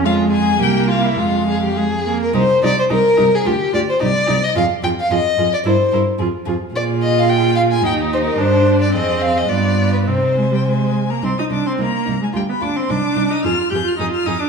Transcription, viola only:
X:1
M:2/4
L:1/16
Q:1/4=109
K:Fm
V:1 name="Viola"
A,4 B,4 | A,4 A,2 B,2 | [K:Cm] E2 E2 E2 E2 | F2 F2 E2 E2 |
F2 F2 F2 F2 | =E2 E2 F2 F2 | F8 | E4 D4 |
C4 =B,4 | C2 A, G, A,3 B, | C E D C B,3 A, | G, =B, D C D3 E |
F2 G F E F E D |]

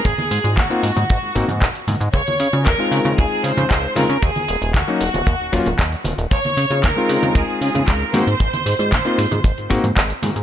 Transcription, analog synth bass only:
X:1
M:4/4
L:1/16
Q:1/4=115
K:Db
V:1 name="Analog synth bass" clef=bass
A,,, z A,, A,, A,,, z A,, A,, A,,, A,, A,, A,, A,,, z A,, A,, | D,, z D, D, D,, z D, D, D,, z D, D, D,, z D, D, | E,, z E,,, E,,, E,, z E,,, E,,, E,, E,,, E,,, E,,, E,, z E,,, E,,, | D,, z D, D, D,, z D, D, D,, z D, D, D,, z A,, A,, |
A,,, z A,, A,, A,,, z A,, A,, A,,, A,, A,, A,, A,,, z A,, A,, |]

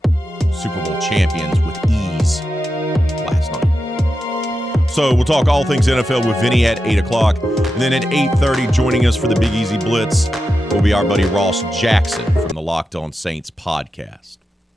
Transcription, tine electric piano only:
X:1
M:4/4
L:1/16
Q:"Swing 16ths" 1/4=134
K:Fphr
V:1 name="Tine electric piano"
z16 | z16 | z16 | z16 |
z2 [EF=GAc] [EFGAc] z8 z2 [EFGAe] [EFGAc] | z2 [EFGBd] [EFGBd] z8 z3 [DFABc] | z2 [DFABc] [DFABc] z8 z2 [_FGA=Ae] z |]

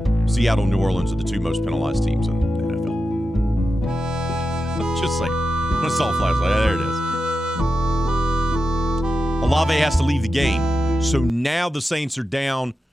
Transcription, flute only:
X:1
M:4/4
L:1/16
Q:1/4=64
K:Emix
V:1 name="Flute"
z16 | g4 b2 d'6 e'4 | c'2 d'2 c'2 b2 a2 z2 =g3 z |]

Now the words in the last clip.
Seattle and New Orleans are the two most penalized teams in the NFL. Just saying. When it's all flags like there it is. Olave has to leave the game. So now the Saints are down